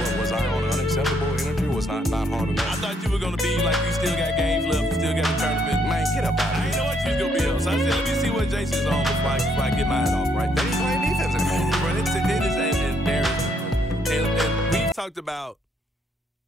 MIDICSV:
0, 0, Header, 1, 7, 480
1, 0, Start_track
1, 0, Key_signature, 3, "minor"
1, 0, Tempo, 666667
1, 279, Time_signature, 4, 2, 24, 8
1, 10742, End_track
2, 0, Start_track
2, 0, Title_t, "Electric slide guitar"
2, 0, Program_c, 0, 29
2, 0, Note_on_c, 0, 73, 98
2, 269, Note_on_c, 0, 69, 83
2, 287, Note_off_c, 0, 73, 0
2, 1925, Note_off_c, 0, 69, 0
2, 2442, Note_on_c, 0, 71, 86
2, 2577, Note_off_c, 0, 71, 0
2, 2580, Note_on_c, 0, 73, 95
2, 2929, Note_on_c, 0, 76, 106
2, 2932, Note_off_c, 0, 73, 0
2, 3885, Note_off_c, 0, 76, 0
2, 3888, Note_on_c, 0, 78, 107
2, 4845, Note_off_c, 0, 78, 0
2, 4847, Note_on_c, 0, 76, 98
2, 5083, Note_on_c, 0, 73, 97
2, 5090, Note_off_c, 0, 76, 0
2, 5260, Note_off_c, 0, 73, 0
2, 5269, Note_on_c, 0, 73, 63
2, 5316, Note_off_c, 0, 73, 0
2, 5324, Note_on_c, 0, 71, 84
2, 5388, Note_off_c, 0, 71, 0
2, 5561, Note_on_c, 0, 73, 80
2, 5908, Note_off_c, 0, 73, 0
2, 6282, Note_on_c, 0, 73, 86
2, 6419, Note_off_c, 0, 73, 0
2, 6419, Note_on_c, 0, 76, 100
2, 6761, Note_off_c, 0, 76, 0
2, 6764, Note_on_c, 0, 78, 107
2, 7724, Note_on_c, 0, 81, 114
2, 7750, Note_off_c, 0, 78, 0
2, 8691, Note_on_c, 0, 78, 97
2, 8710, Note_off_c, 0, 81, 0
2, 8931, Note_off_c, 0, 78, 0
2, 8934, Note_on_c, 0, 76, 100
2, 9150, Note_off_c, 0, 76, 0
2, 9173, Note_on_c, 0, 73, 88
2, 9236, Note_off_c, 0, 73, 0
2, 9411, Note_on_c, 0, 76, 84
2, 9754, Note_off_c, 0, 76, 0
2, 10126, Note_on_c, 0, 71, 106
2, 10257, Note_off_c, 0, 71, 0
2, 10260, Note_on_c, 0, 73, 106
2, 10578, Note_off_c, 0, 73, 0
2, 10609, Note_on_c, 0, 76, 114
2, 10742, Note_off_c, 0, 76, 0
2, 10742, End_track
3, 0, Start_track
3, 0, Title_t, "Analog synth pad"
3, 0, Program_c, 1, 89
3, 6030, Note_on_c, 1, 66, 97
3, 6033, Note_on_c, 1, 61, 77
3, 6034, Note_on_c, 1, 54, 82
3, 9845, Note_off_c, 1, 66, 0
3, 9847, Note_off_c, 1, 54, 0
3, 9847, Note_off_c, 1, 61, 0
3, 9884, Note_on_c, 1, 57, 82
3, 9884, Note_on_c, 1, 64, 82
3, 9884, Note_on_c, 1, 71, 92
3, 10742, Note_off_c, 1, 57, 0
3, 10742, Note_off_c, 1, 64, 0
3, 10742, Note_off_c, 1, 71, 0
3, 10742, End_track
4, 0, Start_track
4, 0, Title_t, "Steel tongue drum"
4, 0, Program_c, 2, 114
4, 40, Note_on_c, 2, 54, 72
4, 116, Note_off_c, 2, 54, 0
4, 653, Note_on_c, 2, 52, 106
4, 750, Note_off_c, 2, 52, 0
4, 759, Note_on_c, 2, 52, 75
4, 836, Note_off_c, 2, 52, 0
4, 1238, Note_on_c, 2, 57, 81
4, 1360, Note_off_c, 2, 57, 0
4, 1376, Note_on_c, 2, 61, 80
4, 1474, Note_off_c, 2, 61, 0
4, 1477, Note_on_c, 2, 64, 76
4, 1707, Note_off_c, 2, 64, 0
4, 1718, Note_on_c, 2, 52, 97
4, 1795, Note_off_c, 2, 52, 0
4, 1957, Note_on_c, 2, 54, 75
4, 2035, Note_off_c, 2, 54, 0
4, 2572, Note_on_c, 2, 52, 104
4, 2670, Note_off_c, 2, 52, 0
4, 2679, Note_on_c, 2, 52, 73
4, 2756, Note_off_c, 2, 52, 0
4, 3156, Note_on_c, 2, 61, 80
4, 3279, Note_off_c, 2, 61, 0
4, 3292, Note_on_c, 2, 64, 79
4, 3392, Note_off_c, 2, 64, 0
4, 3395, Note_on_c, 2, 69, 72
4, 3626, Note_off_c, 2, 69, 0
4, 3633, Note_on_c, 2, 52, 99
4, 3713, Note_off_c, 2, 52, 0
4, 3874, Note_on_c, 2, 57, 77
4, 3953, Note_off_c, 2, 57, 0
4, 4493, Note_on_c, 2, 52, 108
4, 4587, Note_off_c, 2, 52, 0
4, 4596, Note_on_c, 2, 52, 72
4, 4674, Note_off_c, 2, 52, 0
4, 5076, Note_on_c, 2, 59, 79
4, 5199, Note_off_c, 2, 59, 0
4, 5213, Note_on_c, 2, 61, 78
4, 5313, Note_off_c, 2, 61, 0
4, 5318, Note_on_c, 2, 64, 77
4, 5446, Note_off_c, 2, 64, 0
4, 5556, Note_on_c, 2, 61, 97
4, 5679, Note_off_c, 2, 61, 0
4, 5795, Note_on_c, 2, 59, 71
4, 5925, Note_off_c, 2, 59, 0
4, 5930, Note_on_c, 2, 56, 101
4, 6026, Note_off_c, 2, 56, 0
4, 6410, Note_on_c, 2, 52, 109
4, 6505, Note_off_c, 2, 52, 0
4, 6514, Note_on_c, 2, 52, 80
4, 6593, Note_off_c, 2, 52, 0
4, 6994, Note_on_c, 2, 57, 76
4, 7118, Note_off_c, 2, 57, 0
4, 7130, Note_on_c, 2, 61, 82
4, 7231, Note_off_c, 2, 61, 0
4, 7232, Note_on_c, 2, 64, 69
4, 7465, Note_off_c, 2, 64, 0
4, 7474, Note_on_c, 2, 52, 100
4, 7553, Note_off_c, 2, 52, 0
4, 7716, Note_on_c, 2, 54, 75
4, 7794, Note_off_c, 2, 54, 0
4, 8333, Note_on_c, 2, 52, 110
4, 8429, Note_off_c, 2, 52, 0
4, 8438, Note_on_c, 2, 52, 83
4, 8515, Note_off_c, 2, 52, 0
4, 8922, Note_on_c, 2, 57, 81
4, 9042, Note_off_c, 2, 57, 0
4, 9056, Note_on_c, 2, 61, 83
4, 9154, Note_off_c, 2, 61, 0
4, 9160, Note_on_c, 2, 64, 75
4, 9389, Note_off_c, 2, 64, 0
4, 9402, Note_on_c, 2, 52, 98
4, 9477, Note_off_c, 2, 52, 0
4, 9639, Note_on_c, 2, 54, 75
4, 9716, Note_off_c, 2, 54, 0
4, 10253, Note_on_c, 2, 52, 106
4, 10348, Note_off_c, 2, 52, 0
4, 10356, Note_on_c, 2, 52, 78
4, 10434, Note_off_c, 2, 52, 0
4, 10742, End_track
5, 0, Start_track
5, 0, Title_t, "Fretless electric bass"
5, 0, Program_c, 3, 35
5, 37, Note_on_c, 3, 30, 93
5, 199, Note_off_c, 3, 30, 0
5, 278, Note_on_c, 3, 30, 96
5, 998, Note_off_c, 3, 30, 0
5, 998, Note_on_c, 3, 28, 106
5, 1133, Note_on_c, 3, 37, 95
5, 1144, Note_off_c, 3, 28, 0
5, 1239, Note_off_c, 3, 37, 0
5, 1239, Note_on_c, 3, 35, 102
5, 1323, Note_off_c, 3, 35, 0
5, 1481, Note_on_c, 3, 30, 95
5, 2014, Note_off_c, 3, 30, 0
5, 2202, Note_on_c, 3, 33, 92
5, 2921, Note_off_c, 3, 33, 0
5, 2921, Note_on_c, 3, 30, 110
5, 3056, Note_off_c, 3, 30, 0
5, 3056, Note_on_c, 3, 28, 85
5, 3401, Note_on_c, 3, 45, 89
5, 3411, Note_off_c, 3, 28, 0
5, 3484, Note_off_c, 3, 45, 0
5, 3538, Note_on_c, 3, 40, 92
5, 3880, Note_off_c, 3, 40, 0
5, 3880, Note_on_c, 3, 33, 91
5, 4041, Note_off_c, 3, 33, 0
5, 4121, Note_on_c, 3, 32, 98
5, 4840, Note_off_c, 3, 32, 0
5, 4840, Note_on_c, 3, 30, 112
5, 4975, Note_off_c, 3, 30, 0
5, 4975, Note_on_c, 3, 28, 92
5, 5082, Note_off_c, 3, 28, 0
5, 5082, Note_on_c, 3, 37, 92
5, 5165, Note_off_c, 3, 37, 0
5, 5321, Note_on_c, 3, 28, 99
5, 5454, Note_off_c, 3, 28, 0
5, 5454, Note_on_c, 3, 40, 97
5, 5736, Note_off_c, 3, 40, 0
5, 5801, Note_on_c, 3, 32, 83
5, 5961, Note_off_c, 3, 32, 0
5, 6041, Note_on_c, 3, 30, 95
5, 6762, Note_off_c, 3, 30, 0
5, 6762, Note_on_c, 3, 28, 103
5, 6896, Note_on_c, 3, 37, 93
5, 6907, Note_off_c, 3, 28, 0
5, 7241, Note_off_c, 3, 37, 0
5, 7241, Note_on_c, 3, 42, 95
5, 7324, Note_off_c, 3, 42, 0
5, 7375, Note_on_c, 3, 37, 91
5, 7722, Note_off_c, 3, 37, 0
5, 7722, Note_on_c, 3, 30, 90
5, 7881, Note_off_c, 3, 30, 0
5, 7962, Note_on_c, 3, 30, 101
5, 8677, Note_off_c, 3, 30, 0
5, 8677, Note_on_c, 3, 28, 105
5, 8813, Note_on_c, 3, 37, 90
5, 8824, Note_off_c, 3, 28, 0
5, 8921, Note_off_c, 3, 37, 0
5, 8921, Note_on_c, 3, 35, 103
5, 9004, Note_off_c, 3, 35, 0
5, 9162, Note_on_c, 3, 30, 99
5, 9694, Note_off_c, 3, 30, 0
5, 9881, Note_on_c, 3, 33, 95
5, 10599, Note_off_c, 3, 33, 0
5, 10599, Note_on_c, 3, 30, 103
5, 10734, Note_off_c, 3, 30, 0
5, 10742, End_track
6, 0, Start_track
6, 0, Title_t, "Darbuka"
6, 6174, Note_on_c, 9, 62, 55
6, 6246, Note_off_c, 9, 62, 0
6, 6414, Note_on_c, 9, 63, 36
6, 6423, Note_on_c, 9, 62, 63
6, 6486, Note_off_c, 9, 63, 0
6, 6495, Note_off_c, 9, 62, 0
6, 6664, Note_on_c, 9, 63, 62
6, 6736, Note_off_c, 9, 63, 0
6, 6759, Note_on_c, 9, 64, 73
6, 6767, Note_on_c, 9, 62, 52
6, 6831, Note_off_c, 9, 64, 0
6, 6839, Note_off_c, 9, 62, 0
6, 6901, Note_on_c, 9, 63, 58
6, 6973, Note_off_c, 9, 63, 0
6, 7244, Note_on_c, 9, 62, 56
6, 7316, Note_off_c, 9, 62, 0
6, 8094, Note_on_c, 9, 62, 64
6, 8166, Note_off_c, 9, 62, 0
6, 8335, Note_on_c, 9, 62, 63
6, 8407, Note_off_c, 9, 62, 0
6, 8577, Note_on_c, 9, 63, 55
6, 8649, Note_off_c, 9, 63, 0
6, 8683, Note_on_c, 9, 62, 50
6, 8755, Note_off_c, 9, 62, 0
6, 8817, Note_on_c, 9, 63, 58
6, 8889, Note_off_c, 9, 63, 0
6, 9537, Note_on_c, 9, 63, 67
6, 9609, Note_off_c, 9, 63, 0
6, 9638, Note_on_c, 9, 64, 90
6, 9710, Note_off_c, 9, 64, 0
6, 10009, Note_on_c, 9, 62, 60
6, 10081, Note_off_c, 9, 62, 0
6, 10250, Note_on_c, 9, 63, 32
6, 10252, Note_on_c, 9, 62, 68
6, 10322, Note_off_c, 9, 63, 0
6, 10324, Note_off_c, 9, 62, 0
6, 10500, Note_on_c, 9, 63, 68
6, 10572, Note_off_c, 9, 63, 0
6, 10600, Note_on_c, 9, 62, 50
6, 10600, Note_on_c, 9, 64, 76
6, 10672, Note_off_c, 9, 62, 0
6, 10672, Note_off_c, 9, 64, 0
6, 10742, End_track
7, 0, Start_track
7, 0, Title_t, "Drums"
7, 38, Note_on_c, 9, 46, 95
7, 42, Note_on_c, 9, 69, 79
7, 110, Note_off_c, 9, 46, 0
7, 114, Note_off_c, 9, 69, 0
7, 176, Note_on_c, 9, 69, 45
7, 248, Note_off_c, 9, 69, 0
7, 280, Note_on_c, 9, 69, 36
7, 352, Note_off_c, 9, 69, 0
7, 517, Note_on_c, 9, 46, 93
7, 517, Note_on_c, 9, 64, 76
7, 521, Note_on_c, 9, 69, 79
7, 589, Note_off_c, 9, 46, 0
7, 589, Note_off_c, 9, 64, 0
7, 593, Note_off_c, 9, 69, 0
7, 657, Note_on_c, 9, 69, 44
7, 729, Note_off_c, 9, 69, 0
7, 758, Note_on_c, 9, 39, 78
7, 762, Note_on_c, 9, 69, 36
7, 830, Note_off_c, 9, 39, 0
7, 834, Note_off_c, 9, 69, 0
7, 997, Note_on_c, 9, 46, 86
7, 1000, Note_on_c, 9, 69, 77
7, 1069, Note_off_c, 9, 46, 0
7, 1072, Note_off_c, 9, 69, 0
7, 1135, Note_on_c, 9, 64, 75
7, 1139, Note_on_c, 9, 69, 47
7, 1207, Note_off_c, 9, 64, 0
7, 1211, Note_off_c, 9, 69, 0
7, 1240, Note_on_c, 9, 36, 61
7, 1244, Note_on_c, 9, 69, 35
7, 1312, Note_off_c, 9, 36, 0
7, 1316, Note_off_c, 9, 69, 0
7, 1478, Note_on_c, 9, 46, 90
7, 1481, Note_on_c, 9, 36, 100
7, 1482, Note_on_c, 9, 69, 85
7, 1550, Note_off_c, 9, 46, 0
7, 1553, Note_off_c, 9, 36, 0
7, 1554, Note_off_c, 9, 69, 0
7, 1619, Note_on_c, 9, 69, 49
7, 1691, Note_off_c, 9, 69, 0
7, 1721, Note_on_c, 9, 64, 80
7, 1725, Note_on_c, 9, 69, 35
7, 1793, Note_off_c, 9, 64, 0
7, 1797, Note_off_c, 9, 69, 0
7, 1856, Note_on_c, 9, 36, 111
7, 1858, Note_on_c, 9, 39, 77
7, 1928, Note_off_c, 9, 36, 0
7, 1930, Note_off_c, 9, 39, 0
7, 1965, Note_on_c, 9, 46, 86
7, 1968, Note_on_c, 9, 69, 78
7, 2037, Note_off_c, 9, 46, 0
7, 2040, Note_off_c, 9, 69, 0
7, 2104, Note_on_c, 9, 69, 46
7, 2176, Note_off_c, 9, 69, 0
7, 2202, Note_on_c, 9, 36, 122
7, 2207, Note_on_c, 9, 69, 37
7, 2274, Note_off_c, 9, 36, 0
7, 2279, Note_off_c, 9, 69, 0
7, 2339, Note_on_c, 9, 64, 81
7, 2411, Note_off_c, 9, 64, 0
7, 2444, Note_on_c, 9, 46, 85
7, 2448, Note_on_c, 9, 69, 84
7, 2516, Note_off_c, 9, 46, 0
7, 2520, Note_off_c, 9, 69, 0
7, 2583, Note_on_c, 9, 69, 48
7, 2655, Note_off_c, 9, 69, 0
7, 2685, Note_on_c, 9, 39, 80
7, 2688, Note_on_c, 9, 69, 37
7, 2757, Note_off_c, 9, 39, 0
7, 2760, Note_off_c, 9, 69, 0
7, 2922, Note_on_c, 9, 46, 83
7, 2922, Note_on_c, 9, 64, 73
7, 2926, Note_on_c, 9, 69, 79
7, 2994, Note_off_c, 9, 46, 0
7, 2994, Note_off_c, 9, 64, 0
7, 2998, Note_off_c, 9, 69, 0
7, 3061, Note_on_c, 9, 69, 45
7, 3133, Note_off_c, 9, 69, 0
7, 3162, Note_on_c, 9, 36, 109
7, 3166, Note_on_c, 9, 69, 35
7, 3234, Note_off_c, 9, 36, 0
7, 3238, Note_off_c, 9, 69, 0
7, 3402, Note_on_c, 9, 36, 101
7, 3402, Note_on_c, 9, 46, 89
7, 3406, Note_on_c, 9, 69, 78
7, 3474, Note_off_c, 9, 36, 0
7, 3474, Note_off_c, 9, 46, 0
7, 3478, Note_off_c, 9, 69, 0
7, 3536, Note_on_c, 9, 64, 80
7, 3540, Note_on_c, 9, 69, 49
7, 3608, Note_off_c, 9, 64, 0
7, 3612, Note_off_c, 9, 69, 0
7, 3646, Note_on_c, 9, 69, 35
7, 3718, Note_off_c, 9, 69, 0
7, 3775, Note_on_c, 9, 39, 79
7, 3847, Note_off_c, 9, 39, 0
7, 3880, Note_on_c, 9, 46, 83
7, 3884, Note_on_c, 9, 69, 79
7, 3952, Note_off_c, 9, 46, 0
7, 3956, Note_off_c, 9, 69, 0
7, 4020, Note_on_c, 9, 69, 50
7, 4092, Note_off_c, 9, 69, 0
7, 4120, Note_on_c, 9, 64, 84
7, 4124, Note_on_c, 9, 69, 35
7, 4192, Note_off_c, 9, 64, 0
7, 4196, Note_off_c, 9, 69, 0
7, 4359, Note_on_c, 9, 46, 89
7, 4363, Note_on_c, 9, 69, 80
7, 4431, Note_off_c, 9, 46, 0
7, 4435, Note_off_c, 9, 69, 0
7, 4499, Note_on_c, 9, 69, 45
7, 4571, Note_off_c, 9, 69, 0
7, 4599, Note_on_c, 9, 39, 74
7, 4603, Note_on_c, 9, 69, 32
7, 4671, Note_off_c, 9, 39, 0
7, 4675, Note_off_c, 9, 69, 0
7, 4735, Note_on_c, 9, 64, 73
7, 4807, Note_off_c, 9, 64, 0
7, 4842, Note_on_c, 9, 46, 82
7, 4846, Note_on_c, 9, 69, 79
7, 4914, Note_off_c, 9, 46, 0
7, 4918, Note_off_c, 9, 69, 0
7, 4981, Note_on_c, 9, 69, 47
7, 5053, Note_off_c, 9, 69, 0
7, 5082, Note_on_c, 9, 36, 64
7, 5085, Note_on_c, 9, 69, 33
7, 5154, Note_off_c, 9, 36, 0
7, 5157, Note_off_c, 9, 69, 0
7, 5319, Note_on_c, 9, 46, 87
7, 5319, Note_on_c, 9, 64, 78
7, 5322, Note_on_c, 9, 36, 109
7, 5323, Note_on_c, 9, 69, 79
7, 5391, Note_off_c, 9, 46, 0
7, 5391, Note_off_c, 9, 64, 0
7, 5394, Note_off_c, 9, 36, 0
7, 5395, Note_off_c, 9, 69, 0
7, 5459, Note_on_c, 9, 69, 46
7, 5531, Note_off_c, 9, 69, 0
7, 5564, Note_on_c, 9, 69, 36
7, 5636, Note_off_c, 9, 69, 0
7, 5694, Note_on_c, 9, 39, 77
7, 5697, Note_on_c, 9, 36, 103
7, 5766, Note_off_c, 9, 39, 0
7, 5769, Note_off_c, 9, 36, 0
7, 5800, Note_on_c, 9, 46, 83
7, 5804, Note_on_c, 9, 69, 89
7, 5872, Note_off_c, 9, 46, 0
7, 5876, Note_off_c, 9, 69, 0
7, 5937, Note_on_c, 9, 64, 72
7, 5941, Note_on_c, 9, 69, 45
7, 6009, Note_off_c, 9, 64, 0
7, 6013, Note_off_c, 9, 69, 0
7, 6042, Note_on_c, 9, 36, 115
7, 6044, Note_on_c, 9, 69, 35
7, 6114, Note_off_c, 9, 36, 0
7, 6116, Note_off_c, 9, 69, 0
7, 6283, Note_on_c, 9, 46, 85
7, 6286, Note_on_c, 9, 69, 79
7, 6355, Note_off_c, 9, 46, 0
7, 6358, Note_off_c, 9, 69, 0
7, 6418, Note_on_c, 9, 64, 76
7, 6422, Note_on_c, 9, 69, 41
7, 6490, Note_off_c, 9, 64, 0
7, 6494, Note_off_c, 9, 69, 0
7, 6521, Note_on_c, 9, 39, 68
7, 6524, Note_on_c, 9, 69, 35
7, 6593, Note_off_c, 9, 39, 0
7, 6596, Note_off_c, 9, 69, 0
7, 6762, Note_on_c, 9, 46, 84
7, 6765, Note_on_c, 9, 69, 81
7, 6834, Note_off_c, 9, 46, 0
7, 6837, Note_off_c, 9, 69, 0
7, 6902, Note_on_c, 9, 69, 42
7, 6974, Note_off_c, 9, 69, 0
7, 7001, Note_on_c, 9, 64, 75
7, 7002, Note_on_c, 9, 36, 104
7, 7005, Note_on_c, 9, 69, 33
7, 7073, Note_off_c, 9, 64, 0
7, 7074, Note_off_c, 9, 36, 0
7, 7077, Note_off_c, 9, 69, 0
7, 7242, Note_on_c, 9, 36, 101
7, 7243, Note_on_c, 9, 46, 93
7, 7247, Note_on_c, 9, 69, 86
7, 7314, Note_off_c, 9, 36, 0
7, 7315, Note_off_c, 9, 46, 0
7, 7319, Note_off_c, 9, 69, 0
7, 7381, Note_on_c, 9, 69, 47
7, 7453, Note_off_c, 9, 69, 0
7, 7484, Note_on_c, 9, 69, 35
7, 7556, Note_off_c, 9, 69, 0
7, 7617, Note_on_c, 9, 39, 80
7, 7617, Note_on_c, 9, 64, 80
7, 7689, Note_off_c, 9, 39, 0
7, 7689, Note_off_c, 9, 64, 0
7, 7721, Note_on_c, 9, 46, 89
7, 7724, Note_on_c, 9, 69, 82
7, 7793, Note_off_c, 9, 46, 0
7, 7796, Note_off_c, 9, 69, 0
7, 7862, Note_on_c, 9, 69, 43
7, 7934, Note_off_c, 9, 69, 0
7, 7968, Note_on_c, 9, 69, 33
7, 8040, Note_off_c, 9, 69, 0
7, 8200, Note_on_c, 9, 46, 89
7, 8200, Note_on_c, 9, 64, 85
7, 8204, Note_on_c, 9, 69, 77
7, 8272, Note_off_c, 9, 46, 0
7, 8272, Note_off_c, 9, 64, 0
7, 8276, Note_off_c, 9, 69, 0
7, 8340, Note_on_c, 9, 69, 42
7, 8412, Note_off_c, 9, 69, 0
7, 8442, Note_on_c, 9, 39, 72
7, 8446, Note_on_c, 9, 69, 33
7, 8514, Note_off_c, 9, 39, 0
7, 8518, Note_off_c, 9, 69, 0
7, 8681, Note_on_c, 9, 46, 82
7, 8685, Note_on_c, 9, 69, 75
7, 8753, Note_off_c, 9, 46, 0
7, 8757, Note_off_c, 9, 69, 0
7, 8815, Note_on_c, 9, 64, 84
7, 8819, Note_on_c, 9, 69, 43
7, 8887, Note_off_c, 9, 64, 0
7, 8891, Note_off_c, 9, 69, 0
7, 8922, Note_on_c, 9, 36, 60
7, 8925, Note_on_c, 9, 69, 32
7, 8994, Note_off_c, 9, 36, 0
7, 8997, Note_off_c, 9, 69, 0
7, 9161, Note_on_c, 9, 36, 100
7, 9161, Note_on_c, 9, 46, 85
7, 9165, Note_on_c, 9, 69, 78
7, 9233, Note_off_c, 9, 36, 0
7, 9233, Note_off_c, 9, 46, 0
7, 9237, Note_off_c, 9, 69, 0
7, 9299, Note_on_c, 9, 69, 45
7, 9371, Note_off_c, 9, 69, 0
7, 9402, Note_on_c, 9, 64, 88
7, 9406, Note_on_c, 9, 69, 34
7, 9474, Note_off_c, 9, 64, 0
7, 9478, Note_off_c, 9, 69, 0
7, 9535, Note_on_c, 9, 39, 76
7, 9536, Note_on_c, 9, 36, 108
7, 9607, Note_off_c, 9, 39, 0
7, 9608, Note_off_c, 9, 36, 0
7, 9641, Note_on_c, 9, 46, 94
7, 9645, Note_on_c, 9, 69, 79
7, 9713, Note_off_c, 9, 46, 0
7, 9717, Note_off_c, 9, 69, 0
7, 9780, Note_on_c, 9, 69, 42
7, 9852, Note_off_c, 9, 69, 0
7, 9881, Note_on_c, 9, 36, 119
7, 9886, Note_on_c, 9, 69, 31
7, 9953, Note_off_c, 9, 36, 0
7, 9958, Note_off_c, 9, 69, 0
7, 10015, Note_on_c, 9, 64, 84
7, 10087, Note_off_c, 9, 64, 0
7, 10120, Note_on_c, 9, 46, 90
7, 10124, Note_on_c, 9, 69, 77
7, 10192, Note_off_c, 9, 46, 0
7, 10196, Note_off_c, 9, 69, 0
7, 10259, Note_on_c, 9, 69, 43
7, 10331, Note_off_c, 9, 69, 0
7, 10361, Note_on_c, 9, 39, 78
7, 10365, Note_on_c, 9, 69, 32
7, 10433, Note_off_c, 9, 39, 0
7, 10437, Note_off_c, 9, 69, 0
7, 10601, Note_on_c, 9, 46, 93
7, 10601, Note_on_c, 9, 64, 78
7, 10605, Note_on_c, 9, 69, 72
7, 10673, Note_off_c, 9, 46, 0
7, 10673, Note_off_c, 9, 64, 0
7, 10677, Note_off_c, 9, 69, 0
7, 10742, End_track
0, 0, End_of_file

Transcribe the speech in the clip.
What, was I on unacceptable energy or was not not hard enough? I thought you were gonna be like you still got games left. You still got a tournament. Man, get up out of I here. I didn't know what you was gonna be on, so I said, let me see what Jason is on before I before I get mine off. Right. They didn't play defense anymore. bro, it, it is an embarrassment, bro. And and we've talked about.